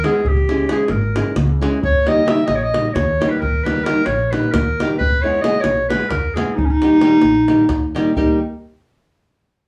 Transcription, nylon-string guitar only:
0.04 0.20 E3 medium
0.04 0.20 G#3 medium
0.04 0.20 B3 medium
0.04 0.21 E4 medium
0.04 0.21 G#4 medium
0.49 0.64 E3 medium
0.49 0.64 G#3 medium
0.49 0.65 C#4 medium
0.49 0.65 E4 medium
0.49 0.65 G#4 medium
0.70 0.85 E3 medium
0.70 0.85 G#3 medium
0.70 0.85 C#4 medium
0.70 0.85 E4 medium
0.70 0.86 G#4 loud
1.15 1.31 E3 medium
1.15 1.31 G#3 medium
1.15 1.31 C#4 medium
1.15 1.31 E4 soft
1.15 1.32 G#4 medium
1.61 1.78 E3 loud
1.61 1.78 G#3 medium
1.61 1.78 C#4 medium
1.61 1.78 E4 medium
1.61 1.78 G#4 medium
2.06 2.22 D#3 medium
2.06 2.22 G3 medium
2.06 2.22 A#3 medium
2.06 2.22 D#4 medium
2.06 2.22 G4 medium
2.26 2.42 D#3 medium
2.26 2.42 G3 medium
2.26 2.42 A#3 medium
2.26 2.42 D#4 medium
2.26 2.42 G4 medium
2.73 2.89 D#3 medium
2.73 2.89 G3 medium
2.73 2.89 A#3 medium
2.73 2.90 D#4 medium
2.73 2.90 G4 medium
3.20 3.37 D#3 medium
3.20 3.36 G3 medium
3.20 3.37 A#3 medium
3.20 3.37 D#4 medium
3.20 3.37 G4 medium
3.65 3.80 D#3 medium
3.65 3.81 G3 medium
3.65 3.81 A#3 medium
3.65 3.81 D#4 medium
3.65 3.81 G4 medium
3.85 4.00 D#3 medium
3.85 4.01 G3 medium
3.85 4.01 A#3 medium
3.85 4.01 D#4 medium
3.85 4.01 G4 medium
4.32 4.47 D#3 medium
4.32 4.47 G3 soft
4.32 4.48 A#3 medium
4.32 4.48 D#4 medium
4.32 4.48 G4 medium
4.80 4.95 D#3 medium
4.80 4.95 G3 medium
4.80 4.96 A#3 medium
4.80 4.96 D#4 medium
4.80 4.96 G4 medium
5.23 5.39 E3 medium
5.23 5.39 G#3 medium
5.23 5.39 B3 medium
5.23 5.39 E4 medium
5.23 5.40 G#4 medium
5.44 5.59 E3 medium
5.44 5.59 G#3 medium
5.44 5.59 B3 medium
5.44 5.59 E4 medium
5.44 5.59 G#4 medium
5.90 6.05 E3 medium
5.90 6.06 G#3 medium
5.90 6.06 B3 medium
5.90 6.06 E4 medium
5.90 6.06 G#4 medium
6.36 6.52 E3 medium
6.36 6.52 G#3 medium
6.36 6.53 B3 medium
6.36 6.53 E4 medium
6.36 6.53 G#4 medium
6.82 6.97 D#3 medium
6.82 6.97 G3 medium
6.82 6.97 A#3 medium
6.82 6.97 D#4 medium
6.82 6.98 G4 medium
7.02 7.17 D#3 medium
7.02 7.17 G3 medium
7.02 7.17 A#3 medium
7.02 7.17 D#4 medium
7.02 7.17 G4 medium
7.48 7.63 D#3 medium
7.48 7.63 G3 medium
7.48 7.64 A#3 medium
7.48 7.64 D#4 medium
7.48 7.64 G4 medium
7.95 8.10 D#3 medium
7.95 8.11 G3 medium
7.95 8.11 A#3 medium
7.95 8.11 D#4 medium
7.95 8.11 G4 loud
8.17 8.39 G3 medium
8.17 8.39 A#3 medium
8.17 8.39 D#4 medium
8.17 8.38 G4 loud

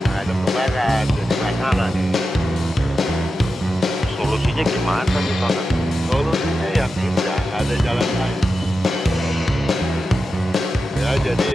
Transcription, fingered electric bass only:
0.05 0.14 B1 loud
0.26 0.43 F#2 medium
0.88 1.14 C#2 loud
1.20 1.29 A#1 medium
1.41 1.59 A#1 medium
1.72 1.90 F#2 loud
1.94 2.11 F#2 loud
2.35 2.70 E2 loud
2.77 2.94 C#2 medium
3.08 3.25 E2 medium
3.40 3.49 B1 loud
3.61 3.78 F#2 medium
4.24 4.50 C#2 loud
4.55 4.64 A#1 medium
4.76 4.93 A#1 medium
5.07 5.25 F#2 loud
5.29 5.46 F#2 medium
5.70 6.05 E2 medium
6.12 6.30 C#2 medium
6.43 6.61 E2 medium
6.75 6.84 B1 medium
6.96 7.14 F#2 medium
7.60 7.86 C#2 loud
7.91 8.00 A#1 medium
8.12 8.30 A#1 medium
8.42 8.60 F#2 loud
8.65 8.82 F#2 medium
9.05 9.41 E2 medium
9.48 9.66 C#2 medium
9.81 9.98 E2 medium
10.11 10.20 B1 loud
10.33 10.50 F#2 medium
10.96 11.22 C#2 loud
11.28 11.36 A#1 medium
11.48 11.53 C#2 medium

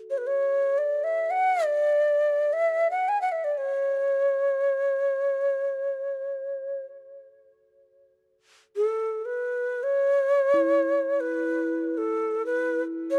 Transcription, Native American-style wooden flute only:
0.10 0.19 C#5 medium
0.18 0.28 B4 medium
0.27 0.80 C#5 medium
0.78 1.05 D5 medium
1.04 1.32 E5 medium
1.30 1.65 F#5 medium
1.64 2.54 D5 medium
2.53 2.90 E5 medium
2.91 3.10 F#5 medium
3.08 3.21 G#5 medium
3.21 3.29 F#5 medium
3.29 3.46 E5 medium
3.29 3.33 F#5 soft
3.44 3.59 D5 medium
3.57 6.82 C#5 medium
8.76 9.27 A4 medium
9.25 9.85 B4 medium
9.83 11.22 C#5 medium
11.20 11.99 B4 medium
11.97 12.45 A4 medium
12.46 12.82 B4 medium
13.11 13.18 C#5 medium

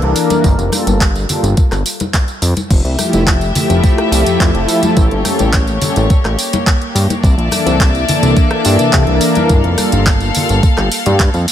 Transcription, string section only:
2.70 4.95 A3 medium
2.70 7.19 G4 medium
2.70 4.95 E5 medium
4.98 11.51 A#3 medium
4.98 7.22 C#5 medium
7.23 9.48 D5 medium
7.23 9.48 E5 medium
7.23 9.48 A5 medium
9.51 11.51 A4 medium
9.51 11.51 F5 medium

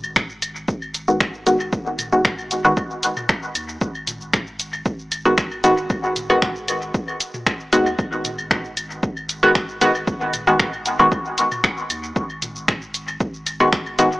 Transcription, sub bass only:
0.00 0.65 G#1 loud
0.68 1.69 G#1 medium
1.73 2.74 G#1 loud
3.55 3.77 D#2 medium
3.81 4.82 G#1 loud
4.86 5.87 G#1 medium
5.90 6.91 G#1 loud
7.73 7.94 D#2 medium
7.99 9.00 G#1 loud
9.03 10.04 G#1 medium
10.07 11.08 G#1 loud
11.90 12.12 D#2 medium
12.16 13.17 G#1 loud
13.20 14.19 G#1 loud

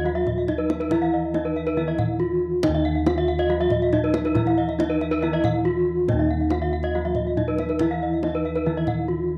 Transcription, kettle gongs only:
0.00 1.76 D#2 medium
0.00 0.44 D#4 medium
0.48 0.56 E4 soft
0.91 1.33 E4 medium
1.34 1.42 E4 medium
1.77 3.02 D#3 medium
2.20 2.28 E4 medium
2.63 3.89 D#4 medium
2.68 5.20 D#2 medium
3.06 3.14 E4 soft
3.92 4.00 E4 soft
4.36 4.77 E4 medium
4.79 4.86 E4 soft
5.22 6.47 D#3 medium
5.65 5.73 E4 soft
6.08 7.33 D#4 medium
6.13 8.65 D#2 medium
6.51 6.59 E4 soft
7.37 7.45 E4 medium
7.80 8.22 E4 medium
8.24 8.31 E4 medium
8.67 9.37 D#3 medium
9.10 9.18 E4 soft

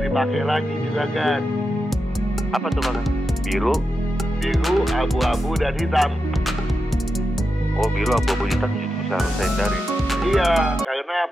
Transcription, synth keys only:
0.00 0.12 D#3 medium
0.00 0.12 F#3 medium
0.00 0.11 A#3 medium
0.00 0.12 D#4 medium
0.11 1.24 G#2 medium
0.33 1.47 D#3 medium
0.79 1.92 B2 medium
1.24 1.92 B3 medium
1.47 1.92 G#3 medium
1.70 1.92 D#3 medium
1.93 3.06 F#3 medium
2.15 3.29 G#3 medium
2.61 3.05 C#4 medium
3.06 3.74 C#4 medium
3.29 3.74 A#3 medium
3.52 3.74 G#3 medium
3.74 4.88 E3 medium
3.97 5.11 G#3 medium
4.42 4.87 E4 medium
4.88 5.56 E4 medium
5.10 5.56 B3 medium
5.34 5.56 G#3 medium
5.56 6.70 D#3 medium
5.79 6.93 F#3 medium
6.24 6.69 D#4 medium
6.70 7.38 D#4 medium
6.92 7.38 A#3 medium
7.15 7.38 F#3 medium
7.38 8.52 G#2 loud
7.61 8.74 D#3 medium
8.06 8.50 B3 medium
8.51 9.20 B3 medium
8.74 9.20 G#3 medium
8.97 9.20 D#3 medium
9.20 10.33 F#3 medium
9.43 10.56 G#3 medium
9.88 10.32 C#4 medium
10.33 10.85 C#4 medium
10.56 10.85 A#3 medium
10.79 10.85 G#3 medium

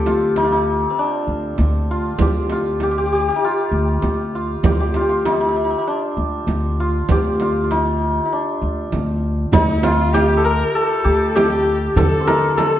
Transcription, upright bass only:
0.00 0.84 D2 medium
1.27 1.55 D2 medium
1.58 2.13 D2 medium
2.19 3.28 D2 medium
3.71 3.99 D2 medium
4.02 4.57 D2 medium
4.63 5.73 D2 medium
6.17 6.44 D2 medium
6.47 7.02 D2 medium
7.09 8.18 D2 medium
8.62 8.89 D2 medium
8.92 9.47 D2 medium
9.52 10.61 D2 medium
11.05 11.87 D2 medium
11.96 12.80 D3 medium

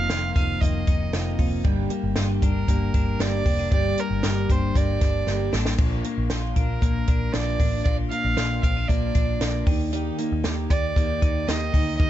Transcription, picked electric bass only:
0.10 0.31 F1 medium
0.36 0.57 F1 medium
0.62 0.83 F1 loud
0.88 1.09 F1 medium
1.13 1.34 F1 medium
1.39 1.60 F1 medium
1.65 1.86 G1 loud
2.04 2.14 G1 loud
2.17 2.38 G1 medium
2.42 2.64 G1 medium
2.68 2.90 G1 medium
2.94 3.16 G1 medium
3.19 3.41 G1 medium
3.46 3.67 F1 medium
3.72 3.93 G1 medium
4.11 4.21 G1 medium
4.24 4.45 G1 medium
4.50 4.71 G1 medium
4.76 4.97 G1 loud
5.02 5.23 G1 medium
5.27 5.48 G1 medium
5.53 5.74 A1 medium
5.79 6.00 A#1 medium
6.18 6.28 A#1 medium
6.56 6.78 A#1 medium
6.82 7.03 A#1 medium
7.08 7.29 A#1 loud
7.34 7.56 A#1 medium
7.60 7.81 A1 medium
7.86 8.07 A#1 loud
8.25 8.35 A#1 medium
8.38 8.59 A#1 medium
8.63 8.85 A#1 medium
8.89 9.11 A#1 medium
9.15 9.37 A#1 loud
9.41 9.62 A#1 medium
9.67 10.09 D#2 medium
10.32 10.43 D#2 medium
10.70 10.92 D#2 medium
10.96 11.18 D#2 medium
11.22 11.44 D#2 medium
11.48 11.69 D#2 medium
11.74 11.95 D2 medium
12.00 12.09 D#2 medium

